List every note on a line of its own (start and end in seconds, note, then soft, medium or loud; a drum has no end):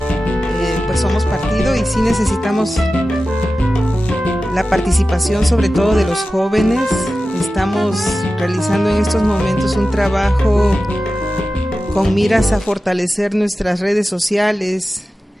0.00 0.20 D3 medium
0.00 0.20 D4 medium
0.00 1.46 A4 loud
0.00 0.21 D5 medium
0.10 0.87 G1 medium
0.10 high bongo medium
0.10 low bongo medium
0.10 high conga medium
0.10 short guiro medium
0.25 0.54 B2 medium
0.25 0.54 B3 medium
0.25 0.54 B4 medium
0.25 high bongo soft
0.25 high conga medium
0.25 short guiro medium
0.43 high bongo medium
0.43 high conga soft
0.43 long guiro medium
0.60 0.87 F3 medium
0.60 0.88 F4 medium
0.60 0.88 F5 medium
0.60 high bongo soft
0.60 high conga soft
0.76 high bongo medium
0.76 high conga medium
0.76 short guiro medium
0.93 1.24 D2 loud
0.93 1.20 B2 medium
0.93 1.20 B3 medium
0.93 1.20 B4 medium
0.93 high conga soft
0.93 low conga medium
0.93 short guiro medium
1.09 high bongo medium
1.09 high conga soft
1.09 long guiro medium
1.26 1.42 B1 medium
1.26 1.53 D3 medium
1.26 1.53 D4 medium
1.26 1.54 D5 medium
1.26 high bongo soft
1.26 high conga soft
1.43 2.20 A1 medium
1.43 1.77 D5 medium
1.43 high bongo medium
1.43 low bongo medium
1.43 high conga medium
1.43 short guiro medium
1.59 1.73 G3 medium
1.59 1.73 G4 medium
1.59 1.73 G5 medium
1.59 high bongo soft
1.59 high conga medium
1.59 short guiro medium
1.76 2.03 C3 medium
1.76 2.03 C4 medium
1.76 2.03 C5 medium
1.76 1.92 C5 medium
1.76 high bongo medium
1.76 high conga soft
1.76 long guiro medium
1.93 2.09 B4 medium
1.93 high bongo soft
1.93 high conga soft
2.09 2.23 G3 medium
2.09 2.23 G4 medium
2.09 2.26 B4 loud
2.09 2.23 G5 medium
2.09 high bongo medium
2.09 high conga medium
2.09 short guiro medium
2.25 2.72 E2 medium
2.25 2.53 C4 medium
2.25 2.46 A4 medium
2.25 2.53 C5 medium
2.25 2.53 C6 medium
2.25 high conga soft
2.25 short guiro medium
2.43 2.60 G4 medium
2.43 high bongo medium
2.43 high conga soft
2.43 long guiro medium
2.59 2.86 E3 medium
2.59 2.87 E4 medium
2.59 2.87 E5 medium
2.59 high bongo soft
2.59 high conga soft
2.76 3.53 D2 medium
2.76 2.92 E5 loud
2.76 high bongo medium
2.76 low bongo medium
2.76 high conga medium
2.76 short guiro medium
2.93 3.20 C3 medium
2.93 3.21 C4 medium
2.93 3.21 C5 medium
2.93 3.01 E5 medium
2.93 high bongo soft
2.93 high conga medium
2.93 short guiro medium
3.10 3.18 D5 medium
3.10 high bongo medium
3.10 long guiro medium
3.26 3.53 A3 medium
3.26 3.53 A4 medium
3.26 3.57 C5 medium
3.26 3.53 A5 medium
3.26 high bongo soft
3.26 high conga soft
3.43 high bongo medium
3.43 high conga medium
3.43 short guiro medium
3.58 4.05 A1 loud
3.58 3.86 C3 medium
3.58 3.87 C4 medium
3.58 3.80 B4 medium
3.58 3.87 C5 medium
3.58 high conga soft
3.58 low conga medium
3.58 short guiro medium
3.75 3.94 A4 medium
3.75 high bongo medium
3.75 high conga soft
3.75 long guiro medium
3.92 4.20 F#3 medium
3.92 4.20 F#4 medium
3.92 4.20 F#5 medium
3.92 high bongo soft
3.92 high conga soft
4.08 4.86 G1 medium
4.08 4.41 C5 medium
4.08 high bongo medium
4.08 low bongo medium
4.08 high conga medium
4.08 short guiro medium
4.25 4.39 F3 medium
4.25 4.39 F4 medium
4.25 4.40 F5 medium
4.25 high bongo soft
4.25 high conga medium
4.25 short guiro medium
4.41 4.69 B2 medium
4.41 4.70 B3 medium
4.41 4.70 B4 medium
4.41 4.61 B4 medium
4.41 high bongo medium
4.41 high conga soft
4.41 long guiro medium
4.58 4.87 A4 medium
4.58 high bongo soft
4.58 high conga soft
4.74 4.89 F3 medium
4.74 4.89 F4 medium
4.74 4.89 F5 medium
4.74 high bongo medium
4.74 high conga medium
4.74 short guiro medium
4.85 4.96 F4 medium
4.91 5.38 D2 loud
4.91 5.19 B3 medium
4.91 5.26 G4 medium
4.91 5.19 B4 medium
4.91 5.19 B5 medium
4.91 high conga soft
4.91 short guiro medium
5.08 high bongo medium
5.08 high conga soft
5.08 long guiro medium
5.24 5.52 D3 medium
5.24 5.53 D4 medium
5.24 5.53 D5 medium
5.24 high bongo soft
5.24 high conga soft
5.41 5.72 D2 medium
5.41 high bongo medium
5.41 low bongo medium
5.41 high conga medium
5.41 short guiro medium
5.57 5.71 C3 medium
5.57 5.72 C4 medium
5.57 5.72 C5 medium
5.57 high bongo soft
5.57 high conga medium
5.57 short guiro medium
5.74 5.87 D2 medium
5.74 5.85 D4 medium
5.74 5.91 E4 medium
5.74 5.85 F4 medium
5.74 5.85 A4 medium
5.74 high bongo loud
5.74 high conga loud
5.74 long guiro medium
5.91 6.04 D2 loud
5.91 6.02 D4 loud
5.91 6.02 F4 medium
5.91 6.08 G4 medium
5.91 6.02 A4 medium
5.91 high bongo medium
5.91 high conga medium
5.91 long guiro loud
6.10 6.24 G4 loud
6.26 6.72 G4 medium
6.58 6.70 G1 medium
6.58 6.68 D4 medium
6.58 6.68 F4 medium
6.58 6.68 G4 medium
6.58 high bongo medium
6.58 high conga loud
6.58 long guiro medium
6.76 7.11 C5 loud
6.91 7.03 G1 medium
6.91 7.02 D4 medium
6.91 7.01 F4 medium
6.91 7.02 G4 medium
6.91 high bongo loud
6.91 high conga loud
6.91 long guiro medium
7.07 7.34 C3 medium
7.07 7.34 C4 medium
7.07 7.27 B4 medium
7.07 high bongo medium
7.07 high conga soft
7.07 long guiro medium
7.24 7.58 A4 medium
7.24 high bongo soft
7.24 high conga soft
7.40 7.68 E3 medium
7.40 7.68 E4 medium
7.40 high bongo medium
7.40 high conga medium
7.40 short guiro medium
7.57 8.04 G2 medium
7.57 7.74 G4 medium
7.57 high conga soft
7.57 short guiro medium
7.73 7.88 C4 medium
7.73 7.83 F4 medium
7.73 7.88 C5 medium
7.73 high bongo medium
7.73 high conga soft
7.73 long guiro medium
7.90 8.05 G3 medium
7.90 8.05 G4 medium
7.90 8.43 A4 loud
7.90 high bongo soft
7.90 high conga soft
8.06 8.84 G#2 medium
8.06 8.21 C4 medium
8.06 8.21 C5 medium
8.06 high bongo medium
8.06 low bongo medium
8.06 high conga medium
8.06 short guiro medium
8.23 8.51 F#3 medium
8.23 8.51 F#4 medium
8.23 high bongo soft
8.23 high conga medium
8.23 short guiro medium
8.39 8.61 G#4 medium
8.39 high bongo medium
8.39 high conga soft
8.39 long guiro medium
8.56 8.84 D#3 medium
8.56 8.84 D#4 medium
8.56 9.42 D#4 medium
8.56 high bongo soft
8.56 high conga soft
8.73 high bongo medium
8.73 high conga medium
8.73 short guiro medium
8.89 9.21 D#2 medium
8.89 9.04 C4 medium
8.89 9.04 C5 medium
8.89 high conga soft
8.89 short guiro medium
9.06 9.20 F#3 medium
9.06 9.20 F#4 medium
9.06 high bongo medium
9.06 high conga soft
9.06 long guiro medium
9.23 9.38 D2 medium
9.23 9.50 D#3 medium
9.23 9.51 D#4 medium
9.23 high bongo soft
9.23 high conga soft
9.39 10.17 C2 medium
9.39 9.73 C5 loud
9.39 high bongo medium
9.39 low bongo medium
9.39 high conga medium
9.39 short guiro medium
9.56 9.70 C3 medium
9.56 9.70 C4 medium
9.56 high bongo soft
9.56 high conga medium
9.56 short guiro medium
9.72 10.00 C3 medium
9.72 10.00 C4 medium
9.72 9.92 B4 medium
9.72 high bongo medium
9.72 high conga soft
9.72 long guiro medium
9.89 10.23 A4 medium
9.89 high bongo soft
9.89 high conga soft
10.05 10.33 E3 medium
10.05 10.33 E4 medium
10.05 high bongo medium
10.05 high conga medium
10.05 short guiro medium
10.22 10.69 C2 loud
10.22 10.38 B4 medium
10.22 high conga soft
10.22 short guiro medium
10.39 10.53 C4 medium
10.39 10.53 C5 medium
10.39 10.48 C5 medium
10.39 high bongo medium
10.39 high conga soft
10.39 long guiro medium
10.55 10.69 G3 medium
10.55 10.69 G4 medium
10.55 10.92 B4 medium
10.55 high bongo soft
10.55 high conga soft
10.72 11.50 G#1 medium
10.72 10.86 C4 medium
10.72 10.86 C5 medium
10.72 high bongo medium
10.72 low bongo medium
10.72 high conga medium
10.72 short guiro medium
10.88 11.15 F#3 medium
10.88 11.16 F#4 medium
10.88 12.22 C5 medium
10.88 high bongo soft
10.88 high conga medium
10.88 short guiro medium
11.06 high bongo medium
11.06 high conga soft
11.06 long guiro medium
11.21 11.49 D#3 medium
11.21 11.49 D#4 medium
11.21 high bongo soft
11.21 high conga soft
11.38 high bongo medium
11.38 high conga medium
11.38 short guiro medium
11.54 11.86 D#2 medium
11.54 11.68 C4 medium
11.54 11.68 C5 medium
11.54 high conga soft
11.54 short guiro medium
11.71 11.85 F#3 medium
11.71 11.86 F#4 medium
11.71 high bongo medium
11.71 high conga soft
11.71 long guiro medium
11.88 12.04 F2 medium
11.88 12.15 D#3 medium
11.88 12.15 D#4 medium
11.88 high bongo soft
11.88 high conga soft
12.04 12.34 G2 medium
12.04 high bongo medium
12.04 low bongo medium
12.04 high conga medium
12.04 short guiro medium
12.20 12.34 B2 medium
12.20 12.34 B3 medium
12.20 high bongo soft
12.20 high conga medium
12.20 short guiro medium
12.37 12.53 G1 medium
12.37 12.53 G3 medium
12.37 12.53 D4 medium
12.37 12.53 F4 medium
12.37 12.53 G4 medium
12.37 12.54 G4 medium
12.37 12.53 A4 medium
12.37 12.54 B4 loud
12.37 low bongo medium
12.37 low conga medium
12.37 long guiro medium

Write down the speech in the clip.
Eh, pues somos partido y sí necesitamos la participación sobre todo de los jóvenes. Estamos realizando en estos momentos un trabajo con miras a fortalecer nuestras redes sociales,